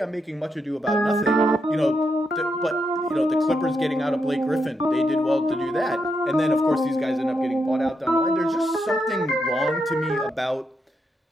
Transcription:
0.87 G#3 G#4
1.26 A3 D4 F4 A4
1.64 D#4
2.31 F4
2.71 F4
3.10 D#4
3.50 C4
4.80 D4
4.85 D#4
5.50 F4
5.92 F4
6.05 F4
6.33 D#4
6.71 C4
8.07 E4
8.74 G#4
8.89 A4
9.29 C5
9.68 A#4
10.10 G#4

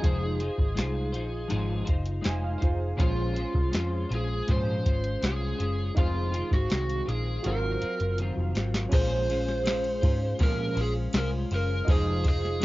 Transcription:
Already playing: G#4
0.00 F1 F3 G#3 D#4 F4 G#4, kick, closed hi-hat
0.04 C5
0.40 D#4 F4 C5, closed hi-hat
0.58 G#1, kick
0.75 C2 G#3 D#4 F4 C5, snare, closed hi-hat
1.12 A#1 D#4 F4 C5, closed hi-hat
1.48 G#1 F3 G#3 D#4 F4 C5, closed hi-hat
1.85 F#1 D#4 F4 C5, kick, closed hi-hat
2.06 closed hi-hat
2.21 G#3 D#4 F4 C5 G#5, closed hi-hat
2.26 F1, snare
2.44 F5
2.58 D#4 F4 C5
2.62 F1 F4 G#4 C5, kick, closed hi-hat
2.96 A#1 A#2 F3 G#3 C#4 F4 C5, kick, closed hi-hat
3.01 F4 G#4 C5
3.34 G#3 C#4 F4 C5, closed hi-hat
3.54 C2, kick
3.72 F2 G#3 C#4 F4 C5, snare, closed hi-hat
4.09 A#1 G#3 C#4 F4 C5, closed hi-hat
4.15 G#4
4.47 G#2 A#2 F3 G#3 C#4 F4 C5, kick, closed hi-hat
4.86 G#1 G#3 C#4 F4 C5, kick, closed hi-hat
5.04 closed hi-hat
5.22 C2 G#3 C#4 F4 C5, snare, closed hi-hat
5.26 G#4
5.58 F#1 G#3 C#4 F4 C5, closed hi-hat
5.95 F1 F2 C3 D#3 G#3 C4 D#4 F4 G#4 F5, kick, closed hi-hat
5.99 F4 C5
6.32 D#3 G#3 C4 F4, closed hi-hat
6.51 G#1 F#4, kick, snare
6.70 C2 D#3 G#3 C4, snare, closed hi-hat
6.90 closed hi-hat
7.06 A#1 D#3 G#3 C4 F4 G#4, closed hi-hat
7.43 G#1 G#2 D#3 F#3 C4 F4 F#4 A#4, closed hi-hat
7.47 A#4 C5
7.81 F#3 C4 F4, muted picked electric bass stroke, closed hi-hat
8.00 F#1, closed hi-hat
8.18 D#3 F#3 C4 F4, closed hi-hat
8.37 F1
8.55 G#1 F#3 C4 F4, snare, closed hi-hat
8.74 snare
8.89 A#1 A#2 F3 G#3 C#4 F4 G#4, kick, crash, ride
8.93 C5
9.28 G#3 C#4 F4 C5, ride
9.48 snare
9.64 G#3 C#4 F4 C5, snare, ride
9.84 ride
10.01 G#2 G#3 C#4 F4 C5, kick, ride
10.39 A#2 F3 G#3 C#4 F4 C5, kick, ride
10.43 A#4
10.75 A#1 G#3 C#4 F4 C5, ride
10.81 G#4
11.13 C2 G#3 C#4 F4, snare, ride
11.17 A#4 C5
11.51 F#1 G#3 C#4 F4 C5, ride
11.55 A#4
11.85 F1 F3 G#3 D#4 F4 G#4, kick, ride
11.89 D#4 F4 G#4 C5
12.23 D#4 F4 C5, kick, ride
12.29 G#4
12.45 snare
12.60 G#3 D#4

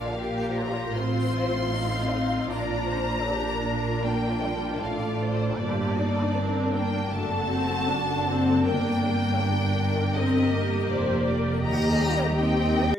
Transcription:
Already playing: A#1 A#2 D4 F4 D5 F5
0.15 G4 A#4
0.55 F4 A#5
0.94 A1 A2 C4 F4 C5 C6
1.35 F4
1.74 C4 D#4 F5
2.50 A#1 A#2 D4 D5 A#5
2.88 C5
3.26 D4 G4 A#4
3.66 F4
4.05 A#3 G5
4.44 G3
4.82 A1 A2 A3 D5 F5
5.21 C5
5.60 G1 G2 A#3 D4 G4 D5
5.98 D#4
6.36 C4 D4 A#4
6.73 A#3 G5
7.11 F#1 F#2 A3 D4 F#4 A4 A5
7.50 C4
7.87 D4 A4
8.25 C4
8.63 G1 G2 A#3 D4 A#4 G5
9.03 A#4
9.42 D4 A#4
10.15 C4 G4 D#5
10.52 A#3
10.89 F1 F2 C5 D5
11.26 D5
11.64 D#2 A#3 G4 D#5 A#5
12.02 G3
12.38 C4 D#4 D#5 G5
12.79 A#3

